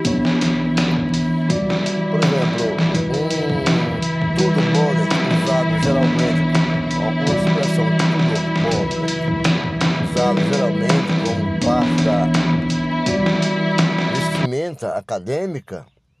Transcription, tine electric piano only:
X:1
M:4/4
L:1/8
Q:"Swing 16ths" 1/4=83
K:Bm
V:1 name="Tine electric piano"
[B,Dc]4 [G,Fd]4 | [F,EB]4 [G,EB]4 | [B,Dc]4 [G,Fd]4 | [F,EB]4 [G,EB]4 |
[B,Dc]4 [G,Fd]4 |]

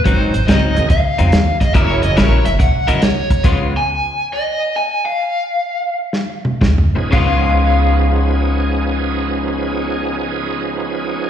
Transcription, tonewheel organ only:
X:1
M:4/4
L:1/8
Q:"Swing" 1/4=133
K:Dbmix
V:1 name="Tonewheel organ"
z3 [G,B,=CEA] z4 | [G,B,D_FA]3 z4 z | z8 | z6 z [F,CDEA] |
[F,CDEA]8- | [F,CDEA]8 |]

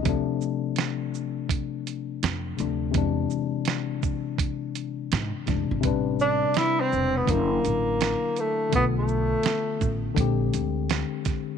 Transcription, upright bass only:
X:1
M:4/4
L:1/16
Q:"Swing 16ths" 1/4=83
K:Am
V:1 name="Upright bass" clef=bass
D,,2 z8 z2 F,,2 D,,2 | E,,2 z8 z2 ^G,, z F,,, ^G,,, | A,,,4 z2 E,,,2 ^F,,,2 A,,,3 z3 | B,,,4 z2 A,,,2 _B,,,2 D,,3 z3 |]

